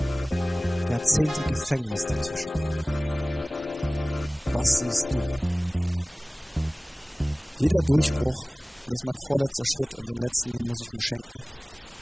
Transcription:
Already playing: D3 C4 E4 F4 D5
0.00 C2
0.31 F2 F3 C4 G4 G#4 D#5
0.64 F2
1.28 D#4 F4 G#4
1.46 D#2
1.91 F3 C4 G4 G#4 D#5
2.09 D2
2.55 D#2
2.87 D2 D3 C4 E4 F4 D5
3.50 D3 C4 E4 F4 D5
3.83 D2
4.46 C2 D3 C4 E4 F4 D5
5.11 C2
5.42 F2
5.74 F2
6.56 D#2
7.20 D2
7.66 D#2
7.97 D2 D3 C4 E4 F4 D5

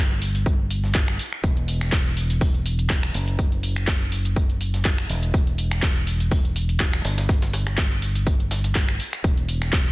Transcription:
Already playing: G1
0.22 open hi-hat, tambourine
0.35 closed hi-hat
0.46 kick, tambourine
0.70 open hi-hat, tambourine
0.84 snare
0.95 kick, snare, clap, tambourine
1.08 finger snap
1.19 open hi-hat, tambourine
1.33 finger snap
1.44 E1, kick, closed hi-hat, tambourine
1.57 closed hi-hat
1.68 open hi-hat, tambourine
1.81 finger snap, snare, closed hi-hat
1.92 kick, snare, clap, closed hi-hat, tambourine
2.06 closed hi-hat
2.17 open hi-hat, tambourine
2.30 closed hi-hat
2.41 kick, closed hi-hat, open hi-hat
2.54 closed hi-hat
2.66 open hi-hat, tambourine
2.79 closed hi-hat
2.90 kick, snare, clap, closed hi-hat, tambourine
3.03 finger snap, closed hi-hat
3.14 F#1, open hi-hat, tambourine
3.28 closed hi-hat
3.39 kick, closed hi-hat, tambourine
3.52 closed hi-hat
3.63 open hi-hat, tambourine
3.76 finger snap, closed hi-hat
3.87 kick, snare, clap, closed hi-hat, tambourine
4.01 closed hi-hat
4.12 open hi-hat
4.25 closed hi-hat
4.36 kick, closed hi-hat, tambourine
4.50 closed hi-hat
4.61 open hi-hat, tambourine
4.74 snare, closed hi-hat
4.85 kick, snare, clap, closed hi-hat, tambourine
4.98 finger snap, closed hi-hat
5.10 E1, open hi-hat, tambourine
5.23 closed hi-hat
5.34 kick, closed hi-hat, tambourine
5.47 closed hi-hat
5.58 open hi-hat, tambourine
5.71 finger snap, snare, closed hi-hat
5.82 kick, snare, clap, closed hi-hat, tambourine
5.96 closed hi-hat
6.07 open hi-hat, tambourine
6.20 closed hi-hat
6.31 kick, closed hi-hat, open hi-hat
6.45 closed hi-hat
6.56 open hi-hat, tambourine
6.69 closed hi-hat
6.80 kick, snare, clap, closed hi-hat, tambourine
6.93 finger snap, closed hi-hat
7.05 G1, snare, open hi-hat, tambourine
7.18 snare, closed hi-hat, tambourine
7.29 kick, snare, closed hi-hat, tambourine
7.42 snare, closed hi-hat, tambourine
7.53 snare, open hi-hat, tambourine
7.67 finger snap, snare, closed hi-hat, tambourine
7.78 kick, snare, clap, closed hi-hat, tambourine
7.91 closed hi-hat
8.02 open hi-hat, tambourine
8.15 closed hi-hat
8.27 kick, closed hi-hat, tambourine
8.40 closed hi-hat
8.51 snare, open hi-hat, tambourine
8.64 snare, closed hi-hat
8.75 kick, snare, clap, closed hi-hat, tambourine
8.89 finger snap, closed hi-hat
9.00 open hi-hat
9.13 finger snap, closed hi-hat
9.24 E1, kick, closed hi-hat, tambourine
9.37 closed hi-hat
9.49 open hi-hat, tambourine
9.62 finger snap, snare, closed hi-hat
9.73 kick, snare, clap, closed hi-hat, tambourine
9.86 closed hi-hat

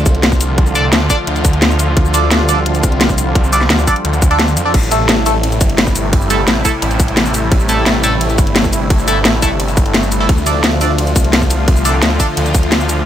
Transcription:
Already playing: D3 F3 A3 F4
0.06 C2, kick, closed hi-hat, shaker
0.15 closed hi-hat
0.23 snare, closed hi-hat
0.32 kick, shaker
0.41 closed hi-hat, shaker
0.58 kick, closed hi-hat
0.67 shaker
0.75 D4 A4 D5, closed hi-hat, shaker
0.93 D2, snare, closed hi-hat
1.10 D4 A4 D5, kick, closed hi-hat, shaker
1.27 D2, closed hi-hat
1.36 closed hi-hat, shaker
1.45 kick, closed hi-hat, shaker
1.53 closed hi-hat
1.62 snare, closed hi-hat
1.71 shaker
1.79 closed hi-hat, shaker
1.97 D2 G3, kick, closed hi-hat
2.05 shaker
2.14 D4 A4 D5, closed hi-hat, shaker
2.31 snare, closed hi-hat
2.49 D4 A4 D5, closed hi-hat, shaker
2.66 closed hi-hat
2.75 closed hi-hat, shaker
2.83 C2, kick, closed hi-hat, shaker
2.92 closed hi-hat
3.01 snare, closed hi-hat
3.09 kick, shaker
3.18 closed hi-hat, shaker
3.35 kick, closed hi-hat
3.44 shaker
3.53 D4 A4 D5, closed hi-hat, shaker
3.61 snare
3.70 D2, snare, closed hi-hat
3.79 shaker
3.87 D4 A4 D5, kick, closed hi-hat, shaker
3.96 closed hi-hat
4.05 D2, closed hi-hat
4.13 closed hi-hat, shaker
4.22 kick, closed hi-hat, shaker
4.31 D4 A4 D5, closed hi-hat
4.39 snare, closed hi-hat
4.48 shaker
4.57 F2, closed hi-hat, shaker
4.65 D4 A4 D5
4.74 A1 C3 G3 A3 E4, kick, closed hi-hat, crash, ride
4.83 shaker
4.91 A3 E4 A4, closed hi-hat, ride, shaker
5.09 snare, closed hi-hat, ride
5.26 A3 E4 A4, closed hi-hat, ride, shaker
5.43 closed hi-hat, ride
5.52 closed hi-hat, shaker
5.61 G1, kick, closed hi-hat, ride, shaker
5.70 closed hi-hat
5.78 snare, closed hi-hat, ride
5.87 kick, shaker
5.96 closed hi-hat, ride, shaker
6.13 kick, closed hi-hat, ride
6.22 shaker
6.30 A3 E4 A4, closed hi-hat, ride, shaker
6.48 A1, snare, closed hi-hat, ride
6.65 A3 E4 A4, kick, closed hi-hat, ride, shaker
6.82 A1, closed hi-hat, ride
6.91 closed hi-hat, shaker
7.00 kick, closed hi-hat, ride, shaker
7.08 closed hi-hat
7.17 snare, closed hi-hat, ride
7.26 shaker
7.34 closed hi-hat, ride, shaker
7.52 A1, kick, closed hi-hat, ride
7.60 shaker
7.69 A3 E4 A4, closed hi-hat, ride, shaker
7.86 snare, closed hi-hat, ride
8.04 A3 E4 A4, closed hi-hat, ride, shaker
8.21 closed hi-hat, ride
8.30 closed hi-hat, shaker
8.38 G1, kick, closed hi-hat, ride, shaker
8.47 closed hi-hat
8.56 snare, closed hi-hat, ride
8.64 kick, shaker
8.73 closed hi-hat, ride, shaker
8.90 kick, closed hi-hat, ride
8.99 shaker
9.08 A3 E4 A4, closed hi-hat, ride, shaker
9.25 A1, snare, closed hi-hat, ride
9.42 G1 A3 E4 A4, kick, closed hi-hat, ride, shaker
9.60 closed hi-hat, ride
9.68 closed hi-hat, shaker
9.77 kick, closed hi-hat, ride, shaker
9.86 closed hi-hat
9.94 snare, closed hi-hat, ride
10.03 shaker
10.12 closed hi-hat, ride, shaker
10.20 A3 E4 A4
10.29 D2 D3 F3 F4, kick, closed hi-hat, ride
10.38 shaker
10.46 D4 A4 D5, closed hi-hat, ride, shaker
10.64 snare, closed hi-hat, ride
10.81 D4 A4 D5, closed hi-hat, ride, shaker
10.98 closed hi-hat, ride
11.07 closed hi-hat, shaker
11.16 C2, kick, closed hi-hat, ride, shaker
11.24 closed hi-hat
11.33 snare, closed hi-hat, ride
11.42 kick, shaker
11.50 closed hi-hat, ride, shaker
11.68 kick, closed hi-hat, ride
11.76 shaker
11.85 D4 A4 D5, closed hi-hat, ride, shaker
12.02 D2, snare, closed hi-hat, ride
12.20 D4 A4 D5, kick, closed hi-hat, ride, shaker
12.37 D2, closed hi-hat, ride
12.46 closed hi-hat, shaker
12.54 kick, closed hi-hat, ride, shaker
12.63 closed hi-hat
12.72 snare, closed hi-hat, ride
12.80 shaker
12.89 closed hi-hat, ride, shaker

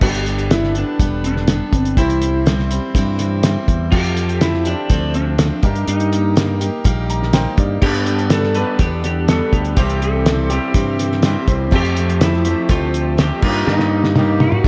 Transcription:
0.01 G1 G3 B3 D4 G4 A4 B4 D5, kick, crash
0.05 A5
0.14 closed hi-hat
0.26 closed hi-hat
0.38 closed hi-hat
0.50 G3 B3 D4 E4 A4, snare, closed hi-hat
0.63 snare
0.75 B3 D4 A4, closed hi-hat
0.99 E1 G3 B3 D4 A4, kick, closed hi-hat
1.24 D4, closed hi-hat
1.36 snare
1.48 G3 B3 D4 A4, snare, closed hi-hat
1.73 G1, kick, closed hi-hat
1.77 C4
1.85 closed hi-hat
1.97 C2 C3 E3 G3 C4 E4 G4 C5 E5 C6, kick, closed hi-hat
2.10 closed hi-hat
2.22 G3 C4 E4, closed hi-hat
2.46 E3 G3 C4 E4, snare, closed hi-hat
2.59 snare
2.71 G3 C4 E4, closed hi-hat
2.95 G2 C3 E3 G3 C4 E4, kick, closed hi-hat
3.19 snare, closed hi-hat
3.43 E3 G3 C4, snare, closed hi-hat
3.47 E4
3.68 E2, kick, closed hi-hat
3.91 F2 F3 A3 C4 F4 G4 A4 F5 A5, kick, crash
4.04 closed hi-hat
4.17 closed hi-hat
4.29 closed hi-hat
4.41 F3 A3 C4 E4, snare, closed hi-hat
4.45 G4
4.54 snare
4.65 C4 D4 G4, closed hi-hat
4.69 A3
4.90 D2 F3 A3 C4 G4, kick, closed hi-hat
5.14 D4, closed hi-hat
5.39 F3 A3 C4 G4, snare, closed hi-hat
5.63 G2 G3 A#3 D#4 G4 A#4 D#5 A#5, kick, closed hi-hat
5.76 closed hi-hat
5.88 G2 D#4, closed hi-hat
6.00 closed hi-hat
6.12 A#3 D#4 G4, closed hi-hat
6.36 G3 A#3 D#4 G4, snare, closed hi-hat
6.61 A#3 D#4 G4, closed hi-hat
6.84 A#1 G3 A#3 D#4 G4, kick, closed hi-hat
7.10 A#5, closed hi-hat
7.23 snare
7.33 G3 A#3 D#4 G4 C5 G5, snare, closed hi-hat
7.58 G2 D5, kick, closed hi-hat
7.82 G2 G3 B3 D4 G4 A4 B4 D5 A5, kick, crash
7.94 closed hi-hat
8.06 B3 D4 A4, closed hi-hat
8.19 closed hi-hat
8.30 G3 B3 D4 A4, snare, closed hi-hat
8.34 A4
8.43 snare
8.54 D4 A4 B4, closed hi-hat
8.59 G3 B3
8.79 E2 G3 B3 D4 G4 A4, kick, closed hi-hat
9.04 G4, snare, closed hi-hat
9.28 G3 B3 D4 A4, snare, closed hi-hat
9.53 D2 G4, kick, closed hi-hat
9.65 closed hi-hat
9.77 C2 C3 E3 G3 C4 E4 G4 C5 E5 C6, kick, closed hi-hat
9.89 closed hi-hat
10.02 A4, closed hi-hat
10.26 E3 G3 C4 G4, snare, closed hi-hat
10.50 C3 E3 G3 C4 G4, closed hi-hat
10.74 G2 C3 E3 G3 C4 G4, kick, closed hi-hat
10.99 snare, closed hi-hat
11.12 snare
11.23 C3 E3 G3 C4 G4, snare, closed hi-hat
11.48 C2 C4 E4 G4 C5, kick, closed hi-hat
11.71 F2 F3 A3 C4 G4 A4 G5 A5, kick, crash
11.76 G4
11.85 closed hi-hat
11.96 A3 C4 G4, closed hi-hat
12.09 closed hi-hat
12.21 F3 A3 C4 E4 G4, snare, closed hi-hat
12.33 snare
12.45 F3 A3 C4 G4, closed hi-hat
12.69 D2 F3 A3 C4 F4 G4, kick, closed hi-hat
12.94 closed hi-hat
13.17 F3 A3 C4 G4, snare, closed hi-hat
13.41 G2 G3 A#3 D#4 F4 G4 A#4 D#5 A#5, kick, crash
13.45 G3 A#3
13.67 G2 D#4, snare
13.79 snare
14.04 snare
14.16 G3 A#3 D#4 G4, high tom
14.40 A#3 D#4 F#4 G4, high tom
14.52 mid tom
14.64 D2 D3 E5 A5, kick

